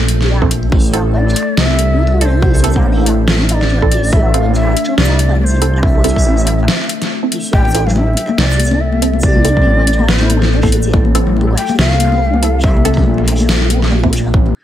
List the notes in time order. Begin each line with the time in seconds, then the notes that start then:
Already playing: A#1 A3 A4
0.09 closed hi-hat
0.21 snare
0.42 C4 E4 A4, kick
0.51 closed hi-hat
0.72 A1 D4, kick
0.93 C4 E4 A4 C5, closed hi-hat
1.15 D5
1.36 closed hi-hat
1.57 C2 E5, snare
1.79 closed hi-hat
2.21 C4 E4 A4 C5 D5, closed hi-hat
2.42 kick
2.64 C4 E4 A4, closed hi-hat
2.76 kick
2.85 A1
3.06 closed hi-hat
3.28 snare
3.49 E5, closed hi-hat
3.54 D5
3.61 snare
3.82 C4 E4 A4, kick
3.92 closed hi-hat
4.13 A1 E5, kick
4.34 C4 E4 A4 F5, closed hi-hat
4.56 E5
4.77 closed hi-hat
4.98 C2 D5, snare
5.19 closed hi-hat
5.40 C5 D5
5.62 C4 E4 A4, closed hi-hat
5.83 E5, kick
6.04 C4 E4 A4, closed hi-hat
6.16 kick
6.26 A1
6.47 closed hi-hat
6.68 snare
6.89 closed hi-hat
7.02 snare, closed hi-hat
7.23 C4 E4 A4
7.32 closed hi-hat
7.53 A1 A3 A4 G5, kick
7.65 muted conga, high conga
7.74 C4 E4 A4, closed hi-hat
7.87 F5, low conga
7.95 E5, muted conga, high conga
8.17 closed hi-hat
8.29 high conga
8.38 C2 D5, snare, muted conga
8.60 closed hi-hat, high conga
8.71 muted conga
8.81 E5
8.92 high conga
9.02 C4 E4 A4, closed hi-hat
9.13 muted conga
9.23 D5, kick
9.36 high conga
9.44 C4 E4 A4, closed hi-hat, muted conga
9.57 kick, low conga
9.66 A1, high conga
9.87 closed hi-hat, muted conga
9.99 high conga
10.08 B4, snare
10.20 C5, muted conga
10.29 closed hi-hat, high conga
10.42 snare
10.63 C4 E4 A4, kick, muted conga, high conga
10.72 closed hi-hat
10.94 A1, kick, muted conga
11.05 high conga
11.15 C4 E4 A4, closed hi-hat
11.27 low conga
11.36 muted conga, high conga
11.58 G5, closed hi-hat
11.69 muted conga, high conga
11.79 C2 F5, snare
11.99 closed hi-hat, high conga
12.12 muted conga
12.34 high conga
12.42 C4 E4 A4, closed hi-hat, muted conga
12.64 E5, kick
12.77 high conga
12.85 C4 E4 A4, closed hi-hat, muted conga
12.97 kick, low conga
13.06 A#1, high conga
13.18 muted conga
13.28 closed hi-hat
13.40 high conga
13.49 snare
13.61 muted conga, low conga
13.70 closed hi-hat, high conga
13.82 snare
13.92 muted conga
14.03 C4 E4 A4, kick, high conga
14.13 closed hi-hat
14.34 A1 C4, kick
14.46 muted conga, high conga